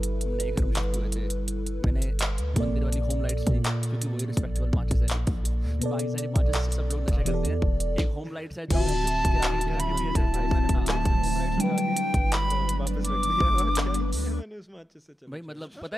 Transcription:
<<
  \new Staff \with { instrumentName = "Flute" } { \time 4/4 \key d \mixolydian \tempo 4 = 83 r1 | r1 | r1 | a''4. b''8 a''4 a''4 |
g''4 b''8 r8 d'''4. r8 | }
  \new Staff \with { instrumentName = "FM electric piano" } { \time 4/4 \key d \mixolydian <g e' a' b'>2.~ <g e' a' b'>8 <bes, bes a' d''>8~ | <bes, bes a' d''>2.~ <bes, bes a' d''>8 r8 | <b, b a' d''>2 <e b g' a' d''>4 r4 | <d c' f' fis' e''>1 |
<fis g d' b'>1 | }
  \new Staff \with { instrumentName = "Ambient pad" } { \time 4/4 \key d \mixolydian r1 | r1 | r1 | <d fis a c' e'>1 |
<d b d'>1 | }
  \new Staff \with { instrumentName = "808-style bass" } { \clef bass \time 4/4 \key d \mixolydian g,,8. g,,4.~ g,,16 g,,8. d,16 bes,,8~ | bes,,8. bes,4~ bes,16 bes,,8 bes,,8. bes,,8 d,16 | r8. b,,4 e,,8 e,16 e,,8 r4 | d,,8. d,,4~ d,,16 d,,8 d,,16 d,,8 d,,8. |
r8. g,,4.~ g,,16 g,,4 d,8 | }
  \new DrumStaff \with { instrumentName = "Drums" } \drummode { \time 4/4 hh16 hh16 hh16 <hh bd>16 <hc hh>16 hh16 hh16 hh16 hh16 hh16 bd16 hh16 <hc hh>16 hh16 <hh bd>8 | hh16 hh16 hh16 <hh bd>16 <hc hh>16 hh16 hh16 hh16 <hh bd>16 hh16 bd16 <hh bd>16 <hc hh>16 <hh bd>16 hh8 | hh16 hh16 hh16 <hh bd>16 <hc hh>16 hh16 hh16 <hh bd>16 hh16 hh16 bd16 hh16 <bd sn>4 | <cymc hh bd>16 hh16 hh16 <hh bd>16 <hc hh>16 hh16 hh16 hh16 <hh bd>16 hh16 bd16 <hh bd>16 <hc hh ss>16 <hh bd>16 hho8 |
hh16 hh16 hh16 <hh bd>16 <hc hh>16 hh16 hh16 hh16 hh16 hh16 bd16 hh16 <hc hh ss>16 hh16 hho8 | }
>>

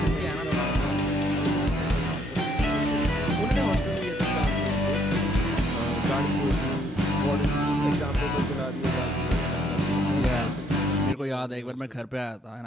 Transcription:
<<
  \new Staff \with { instrumentName = "Lead electric guitar" } { \time 4/4 \key e \minor \tempo 4 = 129 g'4 r2. | r4 g''8 e''8 d''8 b'8 g''8 e''8 | d''8 b'8 g''8 e''8 d''8 b'8 e'4 | r1 |
r1 | r1 | }
  \new Staff \with { instrumentName = "Distorted electric guitar" } { \clef bass \time 4/4 \key e \minor e,8 r8 b,8 g,2 e,8 | e,8 r4 d4 e,8 e,8 g,8 | e,8 r8 b,8 g,2 e,8 | e,4 g,4 e,8 r8 g,4 |
d4 e,8 b,8 e,8 r8 e,4 | e,4 g,4 e,8 r8 g,4 | }
  \new Staff \with { instrumentName = "Picked electric bass" } { \clef bass \time 4/4 \key e \minor e,,8 r8 b,,8 g,,2 e,,8 | e,,8 r4 d,4 e,,8 e,,8 g,,8 | e,,8 r8 b,,8 g,,2 e,,8 | e,,4 g,,4 e,,8 r8 g,,4 |
d,4 e,,8 b,,8 e,,8 r8 e,,4 | e,,4 g,,4 e,,8 r8 g,,4 | }
  \new DrumStaff \with { instrumentName = "Drums" } \drummode { \time 4/4 <bd cymr>8 cymr8 <cymr sn>8 <bd cymr>8 cymr8 cymr8 <cymr sn>8 <bd cymr>8 | <bd cymr>8 cymr8 <cymr sn>8 <bd cymr>8 cymr8 <bd cymr>8 <cymr sn>8 <bd cymr>8 | <bd cymr>8 cymr8 <cymr sn>8 <bd cymr>8 cymr8 cymr8 <cymr sn>8 <bd cymr>8 | <cymc bd sn>4 <hho sn>4 <hho bd sn>4 <hho sn>4 |
<hho bd sn>4 <hho sn>8 bd8 <hho sn>4 <hho sn>4 | <hho bd sn>4 <hho sn>4 <hho bd sn>4 <hho sn>4 | }
>>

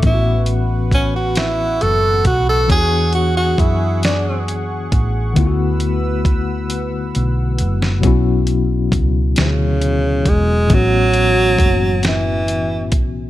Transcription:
<<
  \new Staff \with { instrumentName = "Analog synth pad" } { \time 6/8 \key b \dorian \tempo 4. = 45 << { b'2. | gis'2. | <b' e'''>2. | r2. |
r2. | } \\ { <fis'' cis'''>2.~ | <fis'' cis'''>2.~ | <fis'' cis'''>2. | r2. |
r2. | } >> }
  \new Staff \with { instrumentName = "Tenor saxophone" } { \time 6/8 \key b \dorian e'8 r8 cis'16 fis'16 e'8 a'8 fis'16 a'16 | gis'8 fis'16 fis'16 e'8 d'8 r4 | r2. | r4. cis4 gis8 |
fis4. e4 r8 | }
  \new Staff \with { instrumentName = "Tine electric piano" } { \time 6/8 \key b \dorian <a, e b cis' e' fis'>2. | <e b d' fis' gis' cis''>2. | <d a b e' eis' fis'>2. | <b, fis b cis' e' fis'>2. |
<a, e b cis' fis'>2. | }
  \new Staff \with { instrumentName = "Fingered electric bass" } { \clef bass \time 6/8 \key b \dorian a,,2 fis,,8 b,,8 | e,4 fis,4. a,,8 | d,2 b,,8 fis,,8 | b,,4 cis,8 d,4 e,,8 |
a,,4 fis,,4. b,,8 | }
  \new DrumStaff \with { instrumentName = "Drums" } \drummode { \time 6/8 <hh bd>8 hh8 <hh bd>8 <hh sn>8 hh8 <hh bd>8 | <hh bd>8 hh8 <hh bd>8 <hh sn>8 hh8 <hh bd>8 | <hh bd>8 hh8 <hh bd>8 hh8 hh8 hh16 sn16 | <hh bd>8 hh8 <hh bd>8 <hh sn>8 hh8 <hh bd>8 |
<hh bd>8 hh8 <hh bd>8 <hh sn>8 hh8 <hh bd>8 | }
>>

